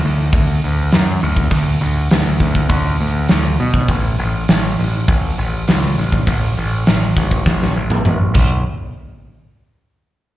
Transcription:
0.03 D2, open hi-hat
0.32 D2, kick, open hi-hat
0.62 D2, open hi-hat
0.92 F#2, snare, open hi-hat
1.22 D2, open hi-hat
1.36 kick
1.51 D2, kick, open hi-hat
1.81 D2, open hi-hat
2.10 D2, snare, open hi-hat
2.40 D2, kick, open hi-hat
2.55 kick
2.69 D2, kick, open hi-hat
2.99 D2, open hi-hat
3.28 D2, snare, open hi-hat
3.59 B2, open hi-hat
3.74 kick
3.88 A1, kick, open hi-hat
4.17 A1, open hi-hat
4.48 A1, snare, open hi-hat
4.79 A1, open hi-hat
5.08 A1, kick, open hi-hat
5.38 A1, open hi-hat
5.68 C#2, snare, open hi-hat
5.98 A1, open hi-hat
6.12 kick
6.27 A1, kick, open hi-hat
6.57 A1, open hi-hat
6.86 A1, snare, open hi-hat
7.16 A1, kick, open hi-hat
7.31 kick
7.46 A1, kick, snare
7.62 snare
7.76 A1
7.90 high tom
8.05 A1, mid tom
8.34 B1, kick, crash

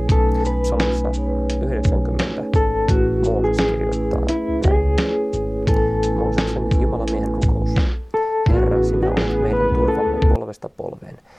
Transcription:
Already playing: A3 C#4 E4 G#4 B4 C#5 G#5
0.08 B1 A3 C#4 D#4 A4 B4 G#5, kick, closed hi-hat
0.45 B4, shaker
0.80 snare, closed hi-hat
1.13 A3 C#4 D#4 G#4, shaker
1.17 C#5
1.50 closed hi-hat
1.84 B1, kick, shaker
2.19 snare, closed hi-hat
2.53 G#1 A4, kick, shaker
2.88 A1 A3 C#4 E4 F#4 G#4, kick, closed hi-hat
2.92 B4
3.24 shaker
3.44 G#4
3.59 G#4, snare, closed hi-hat
3.92 A3 C#4 E4 G#4 B4, shaker
4.13 B1
4.28 E4, closed hi-hat
4.48 C#2
4.62 C#2 A3 C#4 E4 G#4 C#5, kick, shaker
4.98 snare, closed hi-hat
5.33 G#1, shaker
5.66 A1 A3 B3 E4 A4 G#5, kick, closed hi-hat
5.70 C#4 B4
6.03 closed hi-hat, shaker
6.38 snare, closed hi-hat
6.71 A3 C#4 E4 G#5, kick, shaker
6.75 B4
7.08 closed hi-hat
7.42 A1, kick, shaker
7.76 kick, snare
8.14 A4
8.46 A1 C#3 A3 B3 E4 F#4 G#4, kick
8.50 C#4 B4
9.03 G#4
9.17 snare
9.50 A3 C#4 E4 G#4 B4
9.54 A#4
9.60 B4
9.71 B1
9.88 A4
10.06 C#2
10.20 C#2 A3 C#4 E4 B4 G#5, kick

